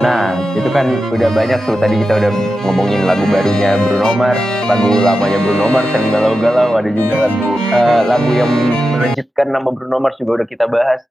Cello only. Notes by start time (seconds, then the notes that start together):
0.00 C#3
0.14 A#2
0.29 F3
0.57 C#3
0.86 A#2
1.15 G2
1.45 G#2
1.73 G#2
2.30 A#2
2.59 C3
2.88 C#3
3.17 D#3
3.46 G#2
3.75 G#2
4.04 A#2
4.62 A#2
5.21 D#3
7.13 D#3
7.27 A#3
7.56 G3
7.85 D#3
8.14 D3
8.43 D#3
8.72 D3
9.01 C3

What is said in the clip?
Nah, itu kan udah banyak tuh. Tadi kita udah ngomongin lagu barunya Bruno Mars, lagu lamanya Bruno Mars yang galau-galau. Ada juga lagu uh, lagu yang melejitkan nama Bruno Mars juga udah kita bahas.